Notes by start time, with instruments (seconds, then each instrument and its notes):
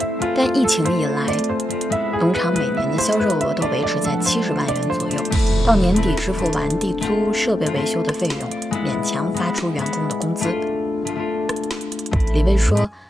Already playing: harp A3 C4 D4 E4, ambient pad A3 C4 E4 C5
0.00 upright piano E5, closed hi-hat
0.20 harp A3 C4 F4, upright piano F4, ambient pad F4, closed hi-hat
0.43 upright piano F4
0.64 upright piano A4
0.83 harp A3 C4 F4, upright piano C5, closed hi-hat
1.26 harp A3 C4 F4, upright piano D5, closed hi-hat
1.33 closed hi-hat
1.39 closed hi-hat
1.44 closed hi-hat
1.49 upright piano C5
1.60 closed hi-hat
1.69 harp A3 C4 F4, closed hi-hat
1.81 closed hi-hat
1.90 harp G#3 B3 E4, ambient pad G#3 B3 E4 B4, upright piano E5, closed hi-hat
2.13 upright piano G#4
2.34 upright piano B4
2.54 harp G#3 B3 E4, upright piano B4, closed hi-hat
2.77 upright piano E5
2.96 harp G#3 B3 E4, upright piano C5, closed hi-hat
3.05 closed hi-hat
3.12 closed hi-hat
3.20 upright piano B4
3.30 closed hi-hat
3.41 upright piano E5, closed hi-hat
3.60 ambient pad F3 A3 D4 A4, harp A3 D4 F4, upright piano D5, closed hi-hat
3.83 upright piano D5
4.05 upright piano A4
4.24 harp A3 D4 F4, upright piano C5, closed hi-hat
4.66 harp A3 D4 F4, upright piano D5, closed hi-hat
4.76 closed hi-hat
4.83 closed hi-hat
4.90 upright piano C5
5.00 closed hi-hat
5.09 harp A3 D4 F4, closed hi-hat
5.18 closed hi-hat
5.25 closed hi-hat
5.30 harp A3 C4 E4, closed hi-hat, crash, impact
5.39 closed hi-hat
5.47 closed hi-hat
5.94 harp A3 C4 E4, closed hi-hat
6.17 snare
6.37 harp A3 C4 D4, closed hi-hat
6.46 closed hi-hat
6.53 closed hi-hat
6.70 closed hi-hat
6.81 closed hi-hat
7.01 harp A3 C4 F4, closed hi-hat
7.64 harp A3 C4 F4, closed hi-hat
7.75 harp A3 C4 F4
8.09 cross-stick, closed hi-hat
8.14 closed hi-hat
8.20 closed hi-hat
8.25 closed hi-hat
8.30 harp F5, snare
8.41 closed hi-hat
8.51 harp D5, closed hi-hat
8.62 closed hi-hat
8.71 harp G#3 B3 E4, closed hi-hat
9.34 harp G#3 B3 E4, closed hi-hat
9.58 snare
9.77 harp G#3 B3 E4, closed hi-hat
9.86 closed hi-hat
9.93 closed hi-hat
10.11 closed hi-hat
10.22 closed hi-hat
10.41 harp A3 D4 F4, closed hi-hat
11.05 harp A3 D4 F4, closed hi-hat
11.15 harp A3 D4 F4
11.49 cross-stick, closed hi-hat
11.56 closed hi-hat
11.64 closed hi-hat
11.71 snare
11.81 closed hi-hat
11.92 closed hi-hat
11.99 closed hi-hat
12.06 closed hi-hat
12.11 808-style bass A1, harp A3 C4 E4, kick, closed hi-hat
12.20 closed hi-hat
12.27 closed hi-hat
12.66 808-style bass A2
12.75 harp A3 C4 E4, closed hi-hat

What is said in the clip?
但疫情以来，农场每年的销售额都维持在七十万元左右，到年底支付完地租、设备维修的费用，勉强发出员工的工资。李卫说，